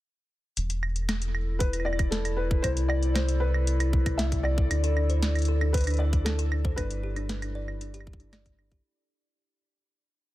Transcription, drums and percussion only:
0.57 closed hi-hat
0.70 closed hi-hat
0.83 claves
0.96 closed hi-hat
1.09 snare, closed hi-hat, claves
1.22 closed hi-hat
1.35 claves
1.60 kick, closed hi-hat
1.73 closed hi-hat, claves
1.80 claves
1.86 claves
1.93 claves
1.99 kick, closed hi-hat, claves
2.12 snare, closed hi-hat
2.25 closed hi-hat, claves
2.51 kick
2.64 kick, closed hi-hat, claves
2.77 closed hi-hat
2.90 claves
3.03 closed hi-hat
3.16 snare, closed hi-hat, claves
3.29 closed hi-hat
3.54 claves
3.67 closed hi-hat
3.80 closed hi-hat, claves
3.93 kick
4.06 kick, closed hi-hat, claves
4.19 snare, closed hi-hat
4.32 kick, closed hi-hat
4.45 claves
4.58 kick
4.71 closed hi-hat, claves
4.84 closed hi-hat
4.97 claves
5.10 closed hi-hat
5.23 snare, closed hi-hat
5.35 closed hi-hat, claves
5.39 closed hi-hat
5.42 closed hi-hat
5.45 closed hi-hat
5.61 claves
5.74 kick, closed hi-hat
5.77 closed hi-hat
5.81 closed hi-hat
5.84 closed hi-hat
5.87 closed hi-hat, claves
5.90 closed hi-hat
5.94 closed hi-hat
5.97 closed hi-hat
6.13 kick, closed hi-hat
6.26 snare, closed hi-hat, claves
6.39 closed hi-hat
6.52 claves
6.65 kick
6.78 kick, closed hi-hat, claves
6.91 closed hi-hat
7.16 closed hi-hat, claves
7.29 snare, closed hi-hat
7.42 closed hi-hat, claves
7.68 claves
7.81 closed hi-hat
7.94 closed hi-hat
8.01 claves
8.07 kick
8.13 kick
8.20 closed hi-hat
8.33 snare, closed hi-hat, claves
8.46 kick, closed hi-hat
8.59 claves
8.72 kick, closed hi-hat

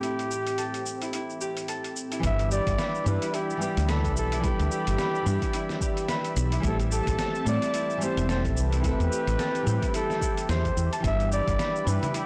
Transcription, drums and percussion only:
0.03 closed hi-hat, shaker
0.19 closed hi-hat, shaker
0.31 shaker
0.47 closed hi-hat, shaker
0.58 closed hi-hat, shaker
0.74 closed hi-hat, shaker
0.86 shaker
1.02 closed hi-hat, shaker
1.13 closed hi-hat, shaker
1.30 shaker
1.41 shaker
1.57 closed hi-hat, shaker
1.68 closed hi-hat, shaker
1.84 closed hi-hat, shaker
1.96 shaker
2.12 closed hi-hat, shaker
2.23 kick, closed hi-hat, shaker
2.39 closed hi-hat, shaker
2.51 shaker
2.67 kick, closed hi-hat, shaker
2.78 snare, closed hi-hat, shaker
2.95 shaker
3.06 shaker
3.22 closed hi-hat, shaker
3.34 closed hi-hat, shaker
3.50 shaker
3.62 shaker
3.77 closed hi-hat, shaker
3.89 snare, closed hi-hat, shaker
4.04 kick, closed hi-hat, shaker
4.17 shaker
4.32 closed hi-hat, shaker
4.44 kick, closed hi-hat, shaker
4.60 closed hi-hat, shaker
4.71 shaker
4.87 closed hi-hat, shaker
4.98 snare, closed hi-hat, shaker
5.15 shaker
5.27 shaker
5.42 kick, closed hi-hat, shaker
5.53 closed hi-hat, shaker
5.69 snare, shaker
5.81 kick, shaker
5.97 closed hi-hat, shaker
6.08 snare, closed hi-hat, shaker
6.25 closed hi-hat, shaker
6.36 shaker
6.52 closed hi-hat, shaker
6.63 kick, closed hi-hat, shaker
6.80 closed hi-hat, shaker
6.92 shaker
7.07 kick, closed hi-hat, shaker
7.19 snare, closed hi-hat, shaker
7.35 shaker
7.47 shaker
7.62 closed hi-hat, shaker
7.74 closed hi-hat, shaker
7.90 shaker
8.02 shaker
8.17 closed hi-hat, shaker
8.29 snare, closed hi-hat, shaker
8.45 kick, closed hi-hat, shaker
8.57 shaker
8.72 closed hi-hat, shaker
8.84 kick, closed hi-hat, shaker
9.00 closed hi-hat, shaker
9.12 shaker
9.27 closed hi-hat, shaker
9.39 snare, closed hi-hat, shaker
9.55 closed hi-hat, shaker
9.67 shaker
9.82 kick, closed hi-hat, shaker
9.94 closed hi-hat, shaker
10.10 snare, shaker
10.21 kick, shaker
10.37 closed hi-hat, shaker
10.49 snare, closed hi-hat, shaker
10.65 kick, closed hi-hat, shaker
10.77 shaker
10.93 closed hi-hat, shaker
11.04 kick, closed hi-hat, shaker
11.20 closed hi-hat, shaker
11.32 shaker
11.47 kick, closed hi-hat, shaker
11.59 snare, closed hi-hat, shaker
11.76 shaker
11.87 shaker
12.03 closed hi-hat, low conga, shaker
12.14 closed hi-hat, shaker

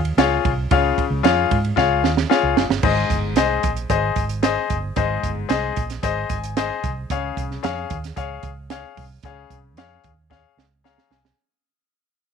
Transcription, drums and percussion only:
0.05 ride
0.18 snare, ride
0.45 kick, ride
0.71 kick, ride
0.98 kick, ride
1.24 snare, ride
1.51 kick, ride
1.64 ride
1.77 kick, snare
2.04 snare
2.17 snare
2.31 snare
2.57 snare
2.70 snare
2.83 kick, crash
3.10 kick, closed hi-hat
3.36 snare, closed hi-hat
3.63 kick, closed hi-hat
3.77 closed hi-hat
3.90 kick, closed hi-hat
4.16 kick, closed hi-hat
4.29 closed hi-hat
4.43 snare, closed hi-hat
4.70 kick, closed hi-hat
4.96 kick, closed hi-hat
5.23 kick, closed hi-hat
5.50 snare, closed hi-hat
5.76 kick, closed hi-hat
5.90 snare, closed hi-hat
6.03 kick, closed hi-hat
6.30 kick, closed hi-hat
6.44 closed hi-hat
6.57 snare, closed hi-hat
6.84 kick, closed hi-hat
7.10 kick, closed hi-hat
7.37 kick, closed hi-hat
7.51 snare
7.63 snare, closed hi-hat
7.90 kick, closed hi-hat
8.04 snare, closed hi-hat
8.17 kick, closed hi-hat
8.43 kick, closed hi-hat
8.70 snare, closed hi-hat
8.97 kick, open hi-hat
9.23 kick, closed hi-hat
9.50 kick, closed hi-hat
9.77 snare, closed hi-hat
10.04 kick, closed hi-hat
10.31 kick, snare
10.58 snare
10.85 snare
10.98 snare
11.11 snare
11.25 snare

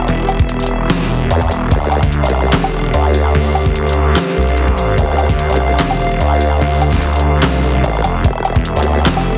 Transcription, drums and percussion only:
0.08 closed hi-hat
0.29 closed hi-hat, low woodblock
0.39 kick
0.49 closed hi-hat
0.60 closed hi-hat
0.63 closed hi-hat
0.66 closed hi-hat
0.90 snare, closed hi-hat
1.10 closed hi-hat
1.31 closed hi-hat
1.42 kick
1.51 open hi-hat
1.71 kick, closed hi-hat
1.92 closed hi-hat, low woodblock
2.03 kick
2.12 closed hi-hat
2.23 closed hi-hat
2.26 closed hi-hat
2.30 closed hi-hat
2.53 snare, clap, closed hi-hat
2.64 low woodblock
2.73 closed hi-hat
2.94 closed hi-hat
3.14 open hi-hat
3.35 closed hi-hat
3.55 closed hi-hat, low woodblock
3.66 kick
3.76 closed hi-hat
3.87 closed hi-hat
3.89 closed hi-hat
3.93 closed hi-hat
4.16 snare, clap, closed hi-hat
4.37 closed hi-hat
4.57 closed hi-hat
4.68 kick
4.78 open hi-hat
4.98 kick, closed hi-hat
5.18 closed hi-hat, low woodblock
5.29 kick
5.39 closed hi-hat
5.50 closed hi-hat
5.52 closed hi-hat
5.56 closed hi-hat
5.80 snare, clap, closed hi-hat
5.91 low woodblock
6.00 closed hi-hat
6.20 closed hi-hat
6.41 open hi-hat
6.61 closed hi-hat
6.82 closed hi-hat, low woodblock
6.93 kick, snare
7.02 closed hi-hat
7.13 closed hi-hat
7.16 closed hi-hat
7.19 closed hi-hat
7.43 snare, clap, closed hi-hat
7.63 closed hi-hat
7.84 closed hi-hat
8.04 open hi-hat, low woodblock
8.24 kick, closed hi-hat
8.45 closed hi-hat, low woodblock
8.56 kick
8.65 closed hi-hat
8.76 closed hi-hat
8.79 closed hi-hat
8.83 closed hi-hat
9.06 snare, clap, closed hi-hat
9.17 low woodblock
9.27 closed hi-hat

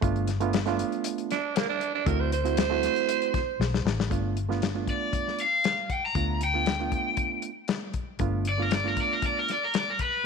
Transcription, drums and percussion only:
0.02 kick, closed hi-hat
0.16 closed hi-hat
0.28 snare, closed hi-hat
0.41 closed hi-hat
0.53 snare, closed hi-hat
0.66 snare, closed hi-hat
0.79 closed hi-hat
0.92 closed hi-hat
1.04 closed hi-hat
1.18 closed hi-hat
1.31 snare, closed hi-hat
1.56 snare, closed hi-hat
1.81 closed hi-hat
2.06 kick, closed hi-hat
2.32 closed hi-hat
2.45 closed hi-hat
2.57 snare, closed hi-hat
2.83 snare, closed hi-hat
2.96 closed hi-hat
3.09 closed hi-hat
3.22 closed hi-hat
3.34 kick, snare, closed hi-hat
3.61 snare
3.74 snare
3.87 snare
4.00 snare
4.11 kick, closed hi-hat
4.37 closed hi-hat
4.51 snare
4.62 snare, closed hi-hat
4.87 kick, closed hi-hat
5.13 kick, closed hi-hat
5.28 snare
5.39 closed hi-hat
5.64 snare, closed hi-hat
5.90 kick, closed hi-hat
6.15 kick, closed hi-hat
6.41 closed hi-hat
6.66 snare, closed hi-hat
6.92 kick, closed hi-hat
7.17 kick, closed hi-hat
7.42 closed hi-hat
7.68 snare, closed hi-hat
7.94 kick, closed hi-hat
8.19 kick, closed hi-hat
8.45 closed hi-hat
8.71 snare, closed hi-hat
8.97 kick, closed hi-hat
9.22 kick, closed hi-hat
9.48 snare, closed hi-hat
9.74 snare, closed hi-hat
9.99 kick, closed hi-hat

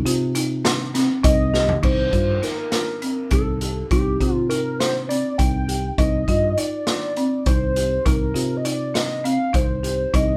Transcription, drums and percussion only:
0.06 closed hi-hat
0.35 closed hi-hat
0.65 snare, closed hi-hat
0.95 snare, closed hi-hat
1.24 kick, closed hi-hat
1.54 snare
1.69 floor tom
1.83 kick, crash
2.13 kick, closed hi-hat
2.43 snare, closed hi-hat
2.72 snare, closed hi-hat
3.02 closed hi-hat
3.31 kick, closed hi-hat
3.61 closed hi-hat
3.91 kick, closed hi-hat
4.21 kick, closed hi-hat
4.50 closed hi-hat
4.80 snare, closed hi-hat
5.10 closed hi-hat
5.39 kick, closed hi-hat
5.69 closed hi-hat
5.98 kick, closed hi-hat
6.28 kick, closed hi-hat
6.58 closed hi-hat
6.87 snare, closed hi-hat
7.16 closed hi-hat
7.46 kick, closed hi-hat
7.76 closed hi-hat
8.06 kick, closed hi-hat
8.36 closed hi-hat
8.65 closed hi-hat
8.95 snare, closed hi-hat
9.25 closed hi-hat
9.54 kick, closed hi-hat
9.84 closed hi-hat
10.14 kick, closed hi-hat

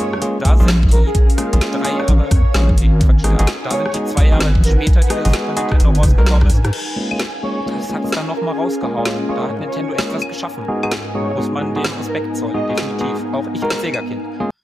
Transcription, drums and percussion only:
0.13 cross-stick
0.22 closed hi-hat
0.45 kick, open hi-hat
0.68 snare, closed hi-hat
0.83 kick
0.91 open hi-hat
1.15 kick, closed hi-hat
1.30 open hi-hat
1.38 cross-stick, open hi-hat
1.53 closed hi-hat
1.61 snare, closed hi-hat
1.85 open hi-hat
2.00 cross-stick
2.08 closed hi-hat
2.31 kick, cross-stick, open hi-hat
2.54 snare, closed hi-hat
2.69 kick
2.78 open hi-hat
3.01 kick, closed hi-hat
3.24 cross-stick, open hi-hat
3.39 closed hi-hat
3.47 snare, closed hi-hat
3.71 open hi-hat
3.86 cross-stick
3.94 closed hi-hat
4.17 kick, open hi-hat
4.40 snare, closed hi-hat
4.55 kick
4.64 open hi-hat
4.87 kick, closed hi-hat
5.02 open hi-hat
5.10 cross-stick, open hi-hat
5.25 closed hi-hat
5.33 snare, closed hi-hat
5.57 open hi-hat
5.72 kick, cross-stick
5.80 closed hi-hat
5.95 closed hi-hat
6.03 kick, cross-stick, open hi-hat
6.26 cross-stick, snare, closed hi-hat
6.41 kick, cross-stick
6.50 open hi-hat
6.65 cross-stick, closed hi-hat
6.73 crash
7.11 claves
7.19 snare
8.12 snare
9.05 snare
9.98 snare
10.22 claves
10.83 claves
10.91 snare
11.85 snare
12.78 snare
13.70 snare
13.94 claves

